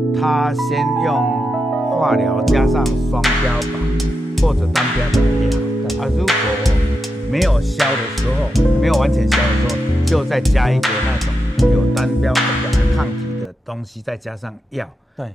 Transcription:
0.00 2.05 B2 medium
0.00 2.06 B3 medium
0.00 2.06 C#4 medium
0.00 2.07 E4 medium
0.00 2.11 A4 medium
0.59 0.76 B5 medium
0.77 0.95 A5 medium
0.96 1.14 G#5 medium
1.15 1.50 F#5 medium
1.54 1.71 E5 medium
1.73 1.90 D#5 medium
1.92 2.44 C#5 medium
2.09 2.48 B2 medium
2.09 2.46 B3 soft
2.09 2.48 C#4 soft
2.09 2.48 E4 soft
2.09 2.49 A4 medium
2.46 3.58 E1 loud
2.46 5.09 E3 medium
2.46 5.10 B3 medium
2.46 5.10 D#4 medium
2.46 5.11 F#4 medium
2.46 kick loud
2.46 closed hi-hat soft
2.51 5.11 G#4 medium
2.86 closed hi-hat medium
3.24 clap loud
3.24 closed hi-hat medium
3.62 3.69 G#1 soft
3.62 closed hi-hat medium
3.81 4.10 G#1 medium
4.00 closed hi-hat medium
4.38 4.53 E1 medium
4.38 kick medium
4.38 closed hi-hat medium
4.56 4.71 E2 medium
4.76 clap loud
4.76 closed hi-hat medium
4.95 5.10 E1 medium
5.12 5.58 A1 loud
5.12 8.13 A2 medium
5.12 8.13 A3 medium
5.12 8.14 C#4 medium
5.12 8.14 G#4 medium
5.12 kick loud
5.12 closed hi-hat medium
5.17 8.15 B4 medium
5.52 closed hi-hat medium
5.90 5.97 C#2 soft
5.90 closed hi-hat medium
6.09 6.23 C#2 loud
6.28 clap medium
6.28 closed hi-hat medium
6.46 6.54 C#2 soft
6.66 6.95 C#2 medium
6.66 kick medium
6.66 closed hi-hat medium
7.04 closed hi-hat medium
7.23 7.30 A1 medium
7.42 7.71 A1 medium
7.42 kick medium
7.42 closed hi-hat medium
7.80 clap loud
7.80 closed hi-hat medium
8.17 8.47 A1 medium
8.17 closed hi-hat medium
8.54 9.65 C2 medium
8.54 11.55 C3 medium
8.54 11.55 A3 medium
8.54 11.56 D4 medium
8.54 11.56 E4 medium
8.54 kick loud
8.54 closed hi-hat medium
8.59 8.64 B4 medium
8.65 11.60 C5 medium
8.94 closed hi-hat medium
9.32 clap medium
9.32 closed hi-hat medium
9.69 9.77 E2 soft
9.69 closed hi-hat medium
9.88 10.18 E2 medium
10.07 closed hi-hat medium
10.45 10.60 C2 medium
10.45 kick medium
10.45 closed hi-hat medium
10.64 10.79 C3 medium
10.83 clap loud
10.83 closed hi-hat medium
11.02 11.17 C2 medium
11.21 11.51 A1 medium
11.21 closed hi-hat medium
11.58 11.89 B1 loud
11.58 13.45 B2 medium
11.58 13.45 A3 medium
11.58 13.45 C#4 medium
11.58 13.45 E4 medium
11.58 kick loud
11.58 closed hi-hat medium
11.62 13.45 B4 medium
11.97 12.05 C#2 soft
11.97 closed hi-hat medium
12.16 12.31 C#2 medium
12.35 clap loud
12.35 closed hi-hat medium
12.54 12.62 C#2 soft
12.73 13.03 C#2 loud
12.73 kick medium
12.73 closed hi-hat medium

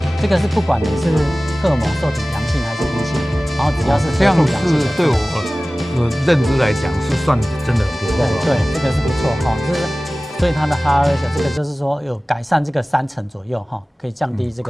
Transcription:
0.00 0.84 E2 medium
0.00 0.13 G3 medium
0.00 0.14 A3 medium
0.00 0.15 C4 medium
0.00 0.16 E4 medium
0.00 1.12 G4 medium
0.00 1.12 C5 medium
0.00 6.39 E5 medium
0.00 1.14 G5 medium
0.00 snare loud
0.00 open hi-hat medium
0.18 snare loud
0.18 open hi-hat medium
0.36 snare loud
0.36 open hi-hat medium
0.51 snare loud
0.51 open hi-hat medium
0.82 1.13 D2 medium
0.82 1.12 G3 medium
0.82 1.12 A3 medium
0.82 1.13 C4 medium
0.82 1.13 A4 loud
0.82 open hi-hat medium
0.86 snare loud
1.01 snare loud
1.01 open hi-hat medium
1.13 2.46 D2 medium
1.13 6.40 D3 medium
1.13 2.76 F3 medium
1.13 2.77 A3 medium
1.13 6.40 D5 medium
1.13 3.77 C6 medium
1.13 kick loud
1.13 maracas medium
1.17 2.78 C4 medium
1.17 2.79 E4 medium
1.17 1.80 A4 medium
1.17 open hi-hat medium
1.33 maracas soft
1.48 open hi-hat medium
1.48 maracas loud
1.66 maracas soft
1.80 open hi-hat loud
1.80 maracas medium
1.85 2.15 C5 medium
1.85 snare loud
1.99 closed hi-hat soft
1.99 maracas soft
2.15 3.45 D5 loud
2.15 open hi-hat medium
2.15 maracas medium
2.33 triangle medium
2.33 maracas soft
2.48 kick loud
2.48 open hi-hat medium
2.48 maracas medium
2.65 closed hi-hat soft
2.65 maracas soft
2.79 4.94 D2 medium
2.79 3.75 F3 medium
2.79 3.76 A3 medium
2.79 3.77 C4 medium
2.79 open hi-hat medium
2.79 maracas medium
2.85 3.78 E4 loud
2.99 maracas soft
3.14 snare loud
3.14 open hi-hat medium
3.14 maracas medium
3.32 kick medium
3.32 maracas soft
3.47 3.84 D5 loud
3.47 open hi-hat medium
3.47 maracas medium
3.65 kick loud
3.65 maracas soft
3.77 5.40 F3 medium
3.77 5.41 A3 medium
3.77 6.42 D6 medium
3.77 kick loud
3.77 maracas medium
3.81 5.42 C4 medium
3.81 5.43 E4 medium
3.81 4.49 A4 loud
3.81 open hi-hat medium
3.98 maracas soft
4.13 kick loud
4.13 open hi-hat medium
4.13 maracas loud
4.31 maracas soft
4.46 5.13 C5 loud
4.46 snare loud
4.46 open hi-hat loud
4.46 maracas medium
4.64 maracas soft
4.80 snare soft
4.80 open hi-hat medium
4.80 maracas medium
4.97 triangle medium
4.97 maracas soft
5.12 6.41 E2 medium
5.12 5.75 E5 loud
5.12 kick loud
5.12 open hi-hat medium
5.12 maracas medium
5.30 maracas soft
5.42 6.40 A3 medium
5.42 6.41 C4 medium
5.42 6.39 F4 medium
5.46 6.42 D4 medium
5.46 open hi-hat medium
5.46 maracas medium
5.63 snare soft
5.63 maracas soft
5.78 snare loud
5.78 open hi-hat medium
5.78 maracas medium
5.96 maracas soft
6.11 6.42 D5 loud
6.11 snare soft
6.11 open hi-hat medium
6.11 maracas medium
6.28 maracas soft
6.40 8.03 G3 medium
6.40 8.04 A3 medium
6.44 7.73 D2 medium
6.44 8.05 C4 medium
6.44 8.06 E4 medium
6.44 11.57 G4 medium
6.44 7.07 A4 loud
6.44 11.57 C5 medium
6.44 11.57 G5 medium
6.44 11.57 A5 loud
6.44 kick loud
6.44 open hi-hat medium
6.44 maracas medium
6.61 maracas soft
6.76 open hi-hat medium
6.76 maracas medium
6.94 maracas soft
7.09 7.26 C5 medium
7.09 snare loud
7.09 open hi-hat loud
7.09 maracas medium
7.27 closed hi-hat soft
7.27 maracas soft
7.42 8.76 D5 loud
7.42 open hi-hat medium
7.42 maracas medium
7.59 triangle medium
7.59 maracas soft
7.76 kick loud
7.76 open hi-hat medium
7.76 maracas medium
7.92 closed hi-hat soft
7.92 maracas soft
8.05 10.21 D2 medium
8.05 9.02 G3 medium
8.05 9.03 A3 medium
8.05 9.04 C4 medium
8.05 open hi-hat medium
8.05 maracas medium
8.12 9.06 E4 medium
8.27 maracas soft
8.41 snare loud
8.41 open hi-hat medium
8.41 maracas medium
8.59 kick medium
8.59 maracas soft
8.74 9.08 E5 loud
8.74 open hi-hat medium
8.74 maracas loud
8.92 kick loud
8.92 maracas soft
9.05 10.68 G3 medium
9.05 10.69 A3 medium
9.05 9.42 A4 loud
9.05 kick loud
9.05 open hi-hat medium
9.05 maracas medium
9.09 10.70 C4 medium
9.09 10.71 E4 medium
9.24 maracas soft
9.41 9.73 C5 medium
9.41 kick loud
9.41 open hi-hat medium
9.41 maracas medium
9.58 maracas soft
9.73 10.10 D5 loud
9.73 snare loud
9.73 open hi-hat medium
9.73 maracas medium
9.90 maracas soft
10.05 snare soft
10.05 open hi-hat medium
10.05 maracas medium
10.23 triangle medium
10.23 maracas soft
10.33 10.42 D5 medium
10.39 11.57 E2 loud
10.39 10.99 C5 loud
10.39 kick loud
10.39 open hi-hat medium
10.39 maracas medium
10.57 maracas soft
10.72 open hi-hat medium
10.72 maracas loud
10.89 snare medium
10.89 maracas soft
11.00 11.08 A#4 medium
11.00 maracas medium
11.05 11.38 A4 loud
11.05 snare loud
11.05 open hi-hat medium
11.23 maracas soft
11.37 11.57 G3 medium
11.37 11.57 A3 medium
11.37 11.57 C4 medium
11.37 11.57 A4 loud
11.37 11.57 C5 loud
11.37 snare loud
11.37 open hi-hat medium
11.37 maracas medium

